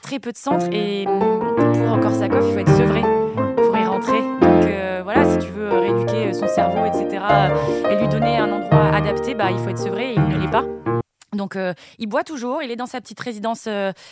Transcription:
0.51 F3 F4 F5
1.06 G3 G4 G5
1.21 A3 A4 A5
1.41 A#3 A#4 A#5
1.57 A#2 D4
1.93 A2 C4
2.30 G2 A#3
2.67 D#2 G3
3.03 A3 A4 A5
3.37 C4 C5 C6
3.57 A#3 A#4 A#5
3.73 A3 A4 A5
3.92 A#3 A#4 A#5
4.07 C4 C5 C6
4.41 F2 A3 D#4 F4
5.15 F2 A3 D#4 F4
5.71 F4 A#4
5.88 A#2
6.07 A#4 D5
6.22 A#3 D4 F4
6.42 C5 D#5
6.57 F2 D5 F5
6.76 D#5 G5
6.93 A#3 D4 F4
7.29 D2 D5 F5
7.49 A#4 D5
7.67 A#3 D4 F4
7.84 C5 D#5
8.01 D2
8.22 D5 F5
8.37 A#3 D4 F4
8.72 D#2 A#4 D#5
9.08 A#3 G4
9.42 A#2
9.79 A#3 G4
10.17 D#2
10.51 A#3 G4
10.86 A#2

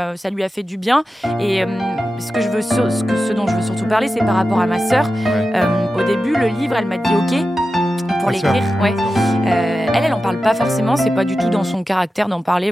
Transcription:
1.24 A#2 D4 F4 F5
1.61 A#3
1.80 G5
1.98 A#2 F5
2.34 A#3 D#5
2.71 A2 C4 F4 D5
3.09 A3 C5
3.47 A2 F5
3.84 A3
4.20 A2 D#4 F4 F5
4.55 A3
4.74 G5
4.90 A2 F5
5.25 A3 D#5
5.61 A#2 D4 F4 D5
5.98 A#3 C5
6.34 A#2 F5
6.70 A#3
7.05 F3 C4 F4 A5
7.39 F4
7.57 A#5
7.74 F3 A5
8.09 F4 G5
8.44 G2 A#3 A#4 G5
8.80 G3
8.98 A5
9.15 A2 C4 F4 G5
9.51 A3 F5
9.88 A#2 D4 F4 D5
10.24 A#3
10.43 E5
10.60 C3 C4 C5 D5
10.99 C4 E5
11.38 F3 C4 C5 F5

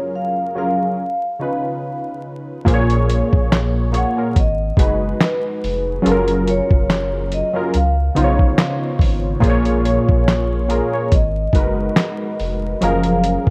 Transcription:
Already playing: F#3 C#4 F4 G#4 A#4 C#5
0.15 F5
0.55 F#3 C#4 F4 G#4 A#4 F5
1.39 C#3 C#4 D#4 F4 B4
2.65 A#1 A#2 A#3 F4 G#4 C5, kick, closed hi-hat
2.74 C#5
2.90 closed hi-hat
3.10 closed hi-hat
3.33 A#1, kick
3.52 snare, clap, closed hi-hat
3.92 A#2 A#3 F4 G#4 C#5, closed hi-hat
3.97 F#5
4.16 A#2 A#3 F4 G#4 A#4
4.36 G#1 D#5, kick, closed hi-hat
4.77 F#1 G#3 D#4 F#4 G#4 B4, kick, closed hi-hat
5.21 B4, snare, clap, closed hi-hat
5.64 F1, open hi-hat
6.02 F#1 F#3 C#4 F4 G#4 A4, closed hi-hat
6.07 A#4
6.11 A#4
6.28 closed hi-hat
6.47 C#5, closed hi-hat
6.71 F#1, kick
6.90 snare, clap, closed hi-hat
7.32 D#5, closed hi-hat
7.53 F#3 C#4 F4 G#4 A#4
7.74 C#2 F5, closed hi-hat
8.15 B1 C#3 B3 D#4 F4 C5, closed hi-hat
8.24 C#5
8.39 kick
8.58 snare, clap, closed hi-hat
8.99 G#1, kick, open hi-hat
9.40 A#1 A#2 A#3 F4 G#4 C5, kick, closed hi-hat
9.46 C#5
9.65 closed hi-hat
9.85 closed hi-hat
10.09 A#1, kick
10.28 snare, clap, closed hi-hat
10.68 A#2 A#3 F4 G#4 A#4, closed hi-hat
10.91 A#2 A#3 F4 G#4 C#5
11.12 G#1 D#5, kick, closed hi-hat
11.53 F#1 G#3 D#4 F#4 A#4 B4, kick, closed hi-hat
11.96 snare, clap, closed hi-hat
12.40 F1, open hi-hat
12.81 F#1 F3 F#3 C#4 G#4 A#4 F5, closed hi-hat
13.03 closed hi-hat
13.24 closed hi-hat
13.47 kick

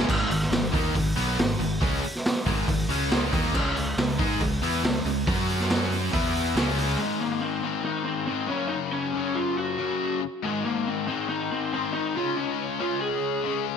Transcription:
0.08 G#1 G#2 D#3 G#3, kick, crash
0.28 G#1 G#2 D#3, open hi-hat
0.42 snare
0.50 G#1 G#2 D#3, snare, open hi-hat
0.64 snare
0.72 D#2 D#3 A#3 D#4, kick, open hi-hat
0.94 G#1 G#2 D#3, kick, open hi-hat
1.16 B1 B2 F#3 B3, open hi-hat
1.38 G#1 G#2 D#3, snare, open hi-hat
1.59 G#1 G#2 D#3, open hi-hat
1.81 C#2 C#3 G#3 C#4, kick, open hi-hat
2.04 open hi-hat
2.15 snare
2.25 snare, open hi-hat
2.46 G#1 G#2 D#3 G#3, kick, open hi-hat
2.68 G#1 G#2 D#3, kick, open hi-hat
2.89 C#2 C#3 G#3 C#4, open hi-hat
3.11 snare, open hi-hat
3.33 D#2 D#3 A#3 D#4, kick, open hi-hat
3.54 C#2 C#3 G#3 C#4, kick, crash
3.76 C#2 C#3 G#3, open hi-hat
3.97 C#2 C#3 G#3, snare, open hi-hat
4.19 G#2 G#3 D#4 G#4, kick, open hi-hat
4.40 C#2 C#3 G#3, kick, open hi-hat
4.62 E2 E3 B3 E4, open hi-hat
4.84 C#2 C#3 G#3, snare, open hi-hat
5.05 C#2 C#3 G#3, open hi-hat
5.27 F#2 F#3 C#4 F#4, kick, open hi-hat
5.49 open hi-hat
5.60 snare
5.70 snare, open hi-hat
5.92 open hi-hat
6.13 E2 E3 B3 E4, kick, open hi-hat
6.35 open hi-hat
6.55 C#2 C#3 G#3 C#4, snare, open hi-hat
6.78 open hi-hat
6.98 G#2 D#3 G#3
7.02 G#3
7.21 A#3
7.41 C4
7.63 G#2 D#3 G#3 C4
7.85 D#4
8.05 C4
8.27 G#2 D#3 G#3 C4
8.48 F#2 C#3 F#3 C#4
8.68 D#4
8.93 C#4
9.13 F#2 C#3 F#3
9.35 F4
9.58 F#4
9.78 F#2 C#3 F#3
10.43 G#2 D#3 G#3
10.65 A#3
10.87 C4
11.08 G#2 D#3 G#3 C4
11.29 D#4
11.52 C4
11.72 G#2 D#3 G#3 C4
11.94 D#4
12.16 C#3 G#3 C#4 F4
12.36 C#4
12.80 C#3 G#3 C#4 F4
13.01 G#4
13.44 C#3 G#3 C#4

